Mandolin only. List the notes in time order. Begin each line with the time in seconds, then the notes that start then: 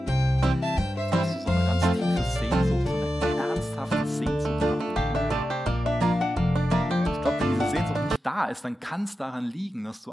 0.42 C4 E4 C5 G5
1.12 C4 E4 C5 G5
1.82 C4 F4 C5 A5
2.51 C4 F4 C5 A5
3.21 A3 F4 D5 A5
3.91 A3 F4 D5 A5
4.61 A3 F4 D5 A5
5.31 A3 F4 D5 A5
6.00 A#3 F4 D5 A#5
6.71 A#3 F4 D5 A#5
7.41 A3 F4 D5 A5
8.10 A3 F4 D5 A5